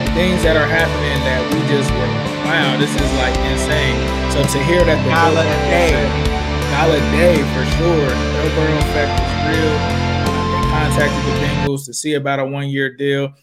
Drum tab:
CC |----------------|x-x-x-x-x-x-x-x-|x-x-x-x-x-x-x-x-|x-x-x-x-x-x-x-x-|
RD |x-x-x-x-x-x-----|----------------|----------------|----------------|
SD |--------o---oooo|--------o-------|--------o-------|--------o--o----|
BD |o-o-------o-----|o-o-------o-----|o-o-------o-----|o-o-------o-----|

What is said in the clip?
things that are happening that we just were like, wow, this is like insane. So to hear that the Joe Burrow effect, Golladay for sure, the Joe Burrow effect was real. Uh, they contacted the Bengals to see about a one year deal.